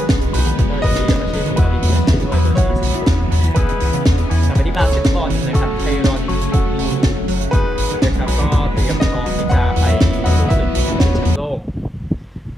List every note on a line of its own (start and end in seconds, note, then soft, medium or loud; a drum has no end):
0.00 3.52 F#3 medium
0.00 1.56 G#3 medium
0.00 1.56 B3 medium
0.00 0.31 D#4 medium
0.00 0.31 F#4 medium
0.00 0.31 G#4 medium
0.00 0.31 B4 medium
0.09 0.27 B1 loud
0.09 0.17 B3 medium
0.09 kick loud
0.09 snare loud
0.09 closed hi-hat medium
0.21 0.29 G#3 medium
0.21 closed hi-hat medium
0.33 0.52 B1 medium
0.33 0.42 F#3 loud
0.33 1.55 D#4 medium
0.33 1.55 F#4 medium
0.33 1.55 G#4 medium
0.33 1.55 B4 medium
0.33 open hi-hat loud
0.46 0.54 D#3 medium
0.46 closed hi-hat medium
0.59 0.68 F#1 medium
0.59 0.67 B3 medium
0.59 kick loud
0.59 closed hi-hat medium
0.71 0.79 G#3 medium
0.82 1.02 G#1 loud
0.82 0.91 F#3 medium
0.82 1.54 B4 medium
0.82 1.59 D#5 loud
0.82 kick medium
0.82 open hi-hat loud
0.95 1.04 D#3 loud
0.95 snare soft
0.95 closed hi-hat medium
1.08 1.27 D#1 medium
1.08 1.16 B3 medium
1.08 kick loud
1.08 snare loud
1.08 closed hi-hat medium
1.21 1.29 G#3 medium
1.33 1.42 D#1 loud
1.33 1.41 F#3 loud
1.33 open hi-hat medium
1.46 1.53 D#3 medium
1.46 closed hi-hat medium
1.56 1.76 E2 loud
1.56 5.51 E3 medium
1.56 5.51 B3 medium
1.56 2.29 B3 medium
1.56 1.66 E4 medium
1.56 2.29 E4 medium
1.56 2.29 F#4 medium
1.56 2.27 B4 loud
1.56 2.29 B4 medium
1.56 kick loud
1.56 closed hi-hat loud
1.71 1.78 B3 medium
1.82 2.01 E2 medium
1.82 1.91 F#3 medium
1.82 open hi-hat loud
1.95 2.03 E3 loud
1.95 closed hi-hat medium
2.07 2.16 E2 loud
2.07 2.16 E4 medium
2.07 kick loud
2.07 snare loud
2.07 closed hi-hat medium
2.20 2.28 B3 medium
2.20 closed hi-hat medium
2.32 2.51 E2 loud
2.32 2.40 F#3 loud
2.32 3.53 B3 medium
2.32 3.53 E4 medium
2.32 3.53 F#4 medium
2.32 3.53 B4 medium
2.32 open hi-hat medium
2.45 2.53 E3 medium
2.45 closed hi-hat medium
2.55 2.75 B1 medium
2.55 2.65 E4 medium
2.55 3.52 F#4 medium
2.55 3.51 C#5 loud
2.55 kick loud
2.55 closed hi-hat medium
2.69 2.77 B3 medium
2.82 2.91 B1 medium
2.82 2.90 F#3 medium
2.82 open hi-hat loud
2.94 3.02 E3 loud
2.94 closed hi-hat medium
3.06 3.25 E2 medium
3.06 3.14 E4 medium
3.06 kick loud
3.06 snare loud
3.06 closed hi-hat medium
3.19 3.27 B3 medium
3.31 3.50 E2 loud
3.31 3.39 F#3 loud
3.31 open hi-hat loud
3.44 3.52 E3 medium
3.44 closed hi-hat medium
3.54 3.65 C#2 loud
3.54 3.64 B3 medium
3.54 4.27 B3 medium
3.54 4.27 C#4 medium
3.54 7.49 C#4 medium
3.54 4.27 E4 medium
3.54 4.27 G#4 medium
3.54 4.03 G#4 medium
3.54 4.01 B4 loud
3.54 kick loud
3.54 closed hi-hat medium
3.69 3.77 G#3 medium
3.69 closed hi-hat medium
3.80 3.90 C#2 medium
3.80 3.89 E3 medium
3.80 open hi-hat loud
3.93 4.01 C#3 loud
3.93 closed hi-hat medium
4.05 4.24 E2 loud
4.05 4.14 B3 medium
4.05 kick loud
4.05 snare loud
4.05 closed hi-hat medium
4.18 4.26 G#3 medium
4.18 closed hi-hat medium
4.30 4.49 E2 medium
4.30 4.38 E3 loud
4.30 5.51 B3 medium
4.30 5.51 C#4 medium
4.30 5.51 E4 medium
4.30 5.51 G#5 medium
4.30 open hi-hat loud
4.43 4.51 C#3 medium
4.43 closed hi-hat medium
4.55 4.64 B1 medium
4.55 4.63 B3 medium
4.55 kick loud
4.55 closed hi-hat medium
4.67 4.76 G#3 medium
4.78 4.98 C#2 loud
4.78 4.88 E3 medium
4.78 5.51 A4 medium
4.78 5.50 C#5 loud
4.78 kick medium
4.78 open hi-hat loud
4.92 5.00 C#3 loud
4.92 snare soft
4.92 closed hi-hat medium
5.04 5.23 G#1 medium
5.04 5.13 B3 medium
5.04 kick loud
5.04 snare loud
5.04 closed hi-hat medium
5.17 5.25 G#3 medium
5.29 5.39 G#1 loud
5.29 5.38 E3 loud
5.29 open hi-hat loud
5.42 5.50 C#3 medium
5.42 closed hi-hat medium
5.53 5.73 F#1 loud
5.53 11.36 F#3 medium
5.53 7.51 A3 medium
5.53 6.26 C#4 medium
5.53 5.62 C#4 medium
5.53 6.26 F#4 medium
5.53 6.25 F#4 medium
5.53 6.24 A4 medium
5.53 6.26 A4 medium
5.53 6.26 C#5 medium
5.53 kick loud
5.53 closed hi-hat medium
5.67 5.75 A3 medium
5.79 5.98 F#1 loud
5.79 5.87 F#3 medium
5.79 open hi-hat loud
5.91 5.99 C#3 loud
5.91 closed hi-hat medium
6.04 6.13 F#1 loud
6.04 6.12 C#4 medium
6.04 kick loud
6.04 snare loud
6.04 closed hi-hat medium
6.16 6.24 A3 medium
6.16 closed hi-hat medium
6.28 6.47 F#1 loud
6.28 6.37 F#3 loud
6.28 7.50 C#4 medium
6.28 7.50 F#4 medium
6.28 7.50 A4 medium
6.28 7.50 C#5 medium
6.28 open hi-hat medium
6.41 6.49 C#3 medium
6.41 closed hi-hat medium
6.52 6.72 E1 medium
6.52 6.62 C#4 medium
6.52 7.49 F#4 medium
6.52 7.48 A4 medium
6.52 kick loud
6.52 closed hi-hat medium
6.66 6.74 A3 medium
6.78 6.87 E1 medium
6.78 6.86 F#3 medium
6.78 open hi-hat loud
6.90 6.99 C#3 loud
6.90 closed hi-hat medium
7.03 7.22 F#1 medium
7.03 7.11 C#4 medium
7.03 kick loud
7.03 snare loud
7.03 closed hi-hat medium
7.16 7.24 A3 medium
7.28 7.46 F#1 loud
7.28 7.36 F#3 loud
7.28 open hi-hat loud
7.40 7.48 C#3 medium
7.40 closed hi-hat medium
7.51 7.62 G#1 medium
7.51 9.49 G#3 medium
7.51 9.49 B3 medium
7.51 7.61 B3 medium
7.51 8.24 D#4 medium
7.51 8.24 F#4 medium
7.51 8.24 G#4 medium
7.51 7.99 G#4 medium
7.51 7.98 B4 loud
7.51 8.24 B4 medium
7.51 kick loud
7.51 closed hi-hat medium
7.65 7.73 G#3 medium
7.77 7.87 G#1 medium
7.77 7.86 F#3 medium
7.77 open hi-hat loud
7.90 7.98 D#3 loud
7.90 closed hi-hat medium
8.02 8.21 B1 loud
8.02 8.11 B3 medium
8.02 kick loud
8.02 snare loud
8.02 closed hi-hat medium
8.14 8.23 G#3 medium
8.14 closed hi-hat medium
8.26 8.46 B1 medium
8.26 8.35 F#3 loud
8.26 9.48 D#4 medium
8.26 9.48 F#4 medium
8.26 9.48 G#4 medium
8.26 9.48 B4 medium
8.26 open hi-hat loud
8.39 8.48 D#3 medium
8.39 closed hi-hat medium
8.52 8.61 F#1 medium
8.52 8.60 B3 medium
8.52 kick loud
8.52 closed hi-hat medium
8.64 8.72 G#3 medium
8.77 8.95 G#1 loud
8.77 8.85 F#3 medium
8.77 kick medium
8.77 open hi-hat loud
8.89 8.97 D#3 loud
8.89 snare soft
8.89 closed hi-hat medium
9.00 9.20 D#1 medium
9.00 9.10 B3 medium
9.00 9.48 B4 medium
9.00 9.52 D#5 loud
9.00 kick loud
9.00 snare loud
9.00 closed hi-hat medium
9.14 9.22 G#3 medium
9.26 9.36 D#1 loud
9.26 9.34 F#3 loud
9.26 open hi-hat loud
9.38 9.47 D#3 medium
9.38 closed hi-hat medium
9.49 9.70 E2 loud
9.49 11.36 E3 medium
9.49 11.36 B3 medium
9.49 10.22 B3 medium
9.49 9.59 E4 medium
9.49 10.22 E4 medium
9.49 10.22 F#4 medium
9.49 10.22 B4 medium
9.49 9.86 B4 medium
9.49 9.85 F#5 loud
9.49 kick loud
9.49 closed hi-hat medium
9.63 9.71 B3 medium
9.76 9.94 E2 loud
9.76 9.84 F#3 medium
9.76 open hi-hat loud
9.86 9.96 E3 loud
9.86 10.23 C#5 medium
9.86 10.26 E5 loud
9.86 closed hi-hat medium
10.00 10.10 E2 loud
10.00 10.09 E4 medium
10.00 kick loud
10.00 snare loud
10.00 closed hi-hat medium
10.13 10.21 B3 medium
10.13 closed hi-hat medium
10.24 10.44 E2 loud
10.24 10.33 F#3 loud
10.24 11.36 B3 medium
10.24 11.36 E4 medium
10.24 11.36 F#4 medium
10.24 11.36 B4 medium
10.24 10.49 D#5 medium
10.24 10.50 F#5 loud
10.24 open hi-hat loud
10.38 10.46 E3 medium
10.38 closed hi-hat medium
10.49 10.69 B1 medium
10.49 10.58 E4 medium
10.49 10.97 B4 medium
10.49 10.95 E5 loud
10.49 kick loud
10.49 closed hi-hat medium
10.63 10.71 B3 medium
10.75 10.84 B1 medium
10.75 10.83 F#3 medium
10.75 open hi-hat loud
10.88 10.96 E3 loud
10.88 closed hi-hat medium
10.99 11.18 E2 medium
10.99 11.08 E4 medium
10.99 11.36 F#4 medium
10.99 11.36 C#5 loud
10.99 kick loud
10.99 snare loud
10.99 closed hi-hat medium
11.13 11.20 B3 medium
11.25 11.36 E2 loud
11.25 11.33 F#3 loud
11.25 open hi-hat loud